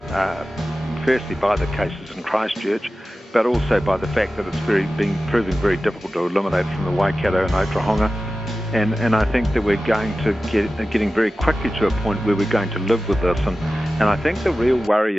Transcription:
0.07 0.55 D1 medium
0.07 0.48 D2 medium
0.07 ride medium
0.57 1.28 D#1 medium
0.57 1.30 D#2 loud
0.57 snare loud
0.57 ride medium
1.07 ride medium
1.31 1.55 D1 medium
1.31 1.54 D2 medium
1.56 1.80 D1 loud
1.56 1.79 D2 loud
1.56 kick loud
1.56 ride medium
2.06 ride medium
2.55 snare loud
2.55 ride medium
3.05 ride medium
3.53 3.77 D1 loud
3.53 3.77 D2 medium
3.53 kick loud
3.53 ride medium
3.78 4.02 D1 medium
3.78 4.02 D2 medium
4.03 4.49 D1 medium
4.03 4.43 D2 medium
4.03 ride medium
4.52 5.23 D#1 medium
4.52 5.25 D#2 loud
4.52 snare loud
4.52 ride loud
5.02 ride medium
5.26 5.49 D1 medium
5.26 5.49 D2 medium
5.50 5.74 D1 medium
5.50 5.74 D2 loud
5.50 kick loud
5.50 ride loud
6.01 ride medium
6.48 6.72 D#1 loud
6.48 6.72 D#2 loud
6.48 snare medium
6.73 6.97 D1 medium
6.73 6.97 D2 medium
6.73 high tom medium
6.98 7.22 D#1 medium
6.98 7.22 D#2 medium
6.98 mid tom medium
7.22 7.46 G#1 medium
7.22 7.46 G#2 medium
7.22 floor tom medium
7.47 7.94 D1 loud
7.47 7.95 D2 loud
7.47 kick loud
7.47 crash loud
7.97 9.16 A1 loud
7.97 9.18 A2 loud
7.97 kick loud
7.97 ride medium
8.47 snare loud
8.47 ride loud
8.96 ride medium
9.19 9.43 C2 loud
9.19 9.43 C3 loud
9.19 kick loud
9.44 9.68 D1 medium
9.44 9.67 D2 medium
9.44 kick loud
9.44 ride loud
9.68 10.15 D#1 medium
9.68 10.16 D#2 loud
9.94 ride medium
10.17 10.64 D1 medium
10.17 10.57 D2 medium
10.43 snare loud
10.43 ride loud
10.66 11.13 D1 medium
10.66 11.06 D2 medium
10.92 ride medium
11.40 11.87 D1 loud
11.40 11.88 D2 loud
11.40 kick loud
11.40 ride loud
11.89 13.09 A1 loud
11.89 13.11 A2 loud
11.89 kick loud
11.89 ride medium
12.39 snare loud
12.39 ride loud
12.88 ride medium
13.11 13.35 C2 loud
13.11 13.35 C3 loud
13.11 kick loud
13.37 13.60 D1 medium
13.37 13.60 D2 medium
13.37 kick loud
13.37 ride loud
13.60 14.07 D#1 loud
13.60 14.08 D#2 loud
13.86 ride medium
14.10 14.56 D1 medium
14.10 14.50 D2 medium
14.35 snare loud
14.35 ride loud
14.59 14.88 D1 medium
14.59 14.88 D2 medium
14.84 ride medium

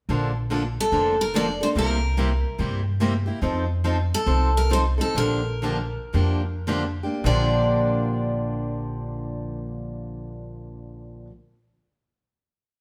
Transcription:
0.09 0.76 A#1 medium
0.09 0.30 D3 medium
0.09 0.30 F3 medium
0.09 0.30 A#3 medium
0.09 0.31 D4 medium
0.09 0.31 A4 medium
0.50 0.61 D3 medium
0.50 0.62 F3 medium
0.50 0.62 A#3 medium
0.50 0.62 D4 medium
0.50 0.62 A4 medium
0.80 1.18 A4 medium
0.92 1.59 F1 medium
0.92 1.13 D3 medium
0.92 1.14 F3 medium
0.92 1.14 A#3 medium
0.92 1.14 D4 medium
0.92 1.14 A4 medium
1.21 1.36 A#4 medium
1.34 1.45 D3 medium
1.34 1.46 F3 medium
1.34 1.46 A#3 medium
1.34 1.46 D4 medium
1.34 1.46 A4 medium
1.34 1.62 D5 medium
1.61 1.75 A#3 soft
1.61 1.76 D4 soft
1.61 1.75 A4 soft
1.61 1.68 C5 medium
1.76 2.42 C2 medium
1.76 1.97 C3 medium
1.76 1.97 G3 medium
1.76 1.97 A#3 medium
1.76 1.98 E4 medium
1.76 1.98 G4 medium
1.76 2.57 A#4 medium
2.17 2.29 C3 medium
2.17 2.29 G3 medium
2.17 2.29 A#3 medium
2.17 2.29 E4 medium
2.17 2.29 G4 medium
2.59 3.26 G2 medium
2.59 2.80 C3 medium
2.59 2.80 G3 medium
2.59 2.81 A#3 medium
2.59 2.81 E4 medium
2.59 2.81 G4 medium
3.00 3.12 C3 medium
3.00 3.12 G3 medium
3.00 3.12 A#3 medium
3.00 3.12 E4 medium
3.00 3.13 G4 medium
3.26 3.42 A#3 soft
3.26 3.42 E4 soft
3.26 3.42 G4 soft
3.41 4.10 F2 medium
3.41 3.63 F3 medium
3.41 3.63 C4 medium
3.41 3.64 D#4 medium
3.41 3.64 A4 medium
3.84 3.96 F3 medium
3.84 3.96 C4 medium
3.84 3.96 D#4 medium
3.84 3.96 A4 medium
4.14 4.53 A4 medium
4.26 4.98 C2 medium
4.26 4.49 F3 medium
4.26 4.49 C4 medium
4.26 4.49 D#4 medium
4.26 4.49 A4 medium
4.57 4.71 A#4 medium
4.70 4.83 F3 medium
4.70 4.83 C4 medium
4.70 4.83 D#4 medium
4.70 4.84 A4 medium
4.70 4.80 C5 medium
4.98 5.15 C4 soft
4.98 5.16 D#4 soft
4.98 5.15 A4 soft
4.98 5.17 A4 medium
5.15 5.93 A#1 medium
5.15 5.40 D3 medium
5.15 5.40 F3 medium
5.15 5.40 A#3 medium
5.15 5.40 D4 medium
5.15 5.40 G4 medium
5.15 6.99 A#4 medium
5.62 5.76 D3 medium
5.62 5.76 F3 medium
5.62 5.77 A#3 medium
5.62 5.77 D4 medium
5.62 5.77 G4 medium
6.14 7.02 F2 medium
6.14 6.40 D3 medium
6.14 6.40 F3 soft
6.14 6.41 A#3 medium
6.14 6.41 D4 medium
6.14 6.41 G4 medium
6.67 6.82 D3 medium
6.67 6.82 F3 medium
6.67 6.82 A#3 medium
6.67 6.83 D4 medium
6.67 6.83 G4 medium
7.03 7.25 A#3 soft
7.03 7.25 D4 soft
7.03 7.24 G4 soft
7.24 11.24 A#1 medium
7.24 11.28 A#2 medium
7.24 11.30 D3 medium
7.24 11.30 F3 medium
7.24 11.31 A#3 medium
7.24 11.32 D4 medium
7.24 11.32 G4 medium
7.24 11.27 D5 medium

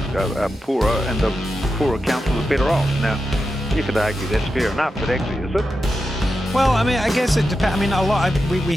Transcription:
0.07 0.18 B0 medium
0.07 0.19 B1 medium
0.18 0.55 B0 medium
0.18 0.50 B1 medium
0.18 open hi-hat medium
0.81 1.17 B0 medium
0.81 1.19 B1 loud
0.81 kick loud
0.81 open hi-hat medium
1.19 1.60 F#1 loud
1.19 1.63 F#2 loud
1.19 kick loud
1.44 open hi-hat medium
1.63 1.81 A1 medium
1.63 1.81 A2 loud
1.63 kick loud
1.63 snare soft
1.83 2.06 B0 medium
1.83 2.03 B1 medium
2.06 snare loud
2.06 open hi-hat medium
2.26 2.44 D1 medium
2.26 2.45 D2 loud
2.26 kick loud
2.45 2.57 B0 medium
2.45 2.59 B1 medium
2.58 2.69 F#1 loud
2.58 2.70 F#2 loud
2.58 kick loud
2.69 3.67 C#1 medium
2.69 3.71 C#2 loud
2.69 open hi-hat medium
3.33 kick loud
3.33 open hi-hat medium
3.71 4.30 G1 loud
3.71 4.32 G2 loud
3.71 kick loud
3.95 open hi-hat medium
4.16 snare soft
4.34 4.45 B0 loud
4.34 4.45 B1 loud
4.34 kick loud
4.46 4.76 B0 medium
4.46 4.70 B1 medium
4.59 snare medium
4.95 5.08 C#1 medium
4.95 5.08 C#2 medium
4.95 high tom medium
5.08 5.20 B0 medium
5.08 5.22 B1 medium
5.08 high tom medium
5.20 5.57 B0 medium
5.20 5.53 B1 medium
5.20 mid tom medium
5.58 floor tom loud
5.71 floor tom loud
5.83 6.19 B0 loud
5.83 6.21 B1 loud
5.83 kick loud
5.83 crash loud
6.22 6.63 F#1 loud
6.22 6.65 F#2 loud
6.22 kick loud
6.46 open hi-hat medium
6.65 6.84 A1 medium
6.65 6.84 A2 loud
6.65 kick loud
6.85 7.09 B0 medium
6.85 7.05 B1 medium
7.08 snare loud
7.08 open hi-hat medium
7.28 7.47 D1 medium
7.28 7.47 D2 loud
7.28 kick loud
7.47 7.59 B0 medium
7.47 7.60 B1 medium
7.60 7.72 F#1 loud
7.60 7.71 F#2 loud
7.60 kick loud
7.71 8.71 C#1 medium
7.71 8.72 C#2 loud
7.71 open hi-hat medium
8.35 kick loud
8.35 open hi-hat medium

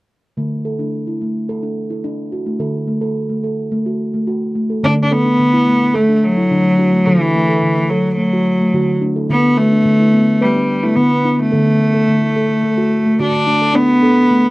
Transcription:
0.37 2.56 D3 medium
0.37 0.65 A3 medium
0.65 0.79 A4 soft
0.79 1.07 D4 medium
1.07 1.21 E4 soft
1.21 1.49 A3 soft
1.49 1.63 A4 medium
1.63 1.91 D4 soft
1.90 2.04 E4 soft
2.04 2.32 D4 medium
2.32 2.46 F#4 soft
2.46 2.60 A3 soft
2.59 4.79 D3 medium
2.59 2.88 A4 medium
2.88 3.02 A3 soft
3.01 3.30 A4 medium
3.29 3.44 A3 soft
3.44 3.72 A4 soft
3.72 3.86 A3 medium
3.86 4.14 F#4 soft
4.14 4.28 A3 soft
4.27 4.56 F#4 medium
4.55 4.70 A3 soft
4.70 4.84 A4 soft
4.83 5.30 D3 medium
4.83 5.12 A3 medium
4.83 4.94 D4 medium
5.04 5.14 D4 medium
5.11 5.96 B3 medium
5.11 5.25 A4 medium
5.25 5.53 D4 medium
5.39 5.86 D3 medium
5.53 5.67 E4 medium
5.67 5.94 A3 medium
5.94 6.16 A3 medium
5.94 6.42 A3 medium
5.94 6.09 A4 medium
6.09 6.37 D4 medium
6.16 6.25 A3 medium
6.24 7.07 F#3 medium
6.37 6.51 E4 medium
6.51 6.74 D3 medium
6.51 6.77 D4 medium
6.78 7.02 D4 medium
6.78 6.93 F#4 medium
6.93 7.07 A3 medium
7.05 7.54 D3 medium
7.05 7.91 E3 medium
7.05 7.35 A4 medium
7.35 7.49 A3 medium
7.49 7.77 A4 medium
7.62 8.09 D3 medium
7.77 7.90 A3 soft
7.90 8.16 F#3 medium
7.90 8.19 A4 medium
8.17 8.97 F#3 medium
8.17 8.60 A3 medium
8.33 8.61 F#4 medium
8.61 8.74 A3 medium
8.74 8.97 D3 medium
8.74 9.02 F#4 medium
9.02 9.16 A3 medium
9.02 9.25 D4 medium
9.16 9.30 A4 medium
9.29 9.76 D3 medium
9.29 9.58 B3 medium
9.29 9.59 B3 medium
9.57 10.43 A3 medium
9.57 9.72 B4 medium
9.72 9.99 D4 medium
9.85 10.32 D3 medium
10.00 10.13 E4 soft
10.14 10.40 B3 medium
10.41 10.85 G3 medium
10.41 10.88 B3 medium
10.41 10.55 B4 medium
10.56 10.83 D4 medium
10.83 10.98 A3 medium
10.83 10.97 E4 medium
10.96 11.20 D3 medium
10.96 11.41 B3 medium
10.96 11.25 B3 medium
11.24 11.48 D4 medium
11.24 11.38 E4 medium
11.38 13.19 A3 medium
11.38 11.52 B3 medium
11.52 11.99 D3 medium
11.52 11.80 A4 medium
11.80 11.94 A3 medium
11.94 12.22 A4 medium
12.08 12.55 D3 medium
12.21 12.35 A3 medium
12.36 12.64 A4 medium
12.63 13.05 A3 medium
12.78 13.05 F#4 medium
13.06 13.19 A3 medium
13.19 13.42 D3 medium
13.19 13.77 D4 medium
13.19 13.47 F#4 medium
13.47 13.61 A3 medium
13.47 13.70 D4 medium
13.62 13.75 A4 medium
13.74 14.51 B3 loud
13.74 13.97 D4 medium
14.02 14.51 D4 medium
14.02 14.30 A4 medium
14.31 14.51 A3 medium

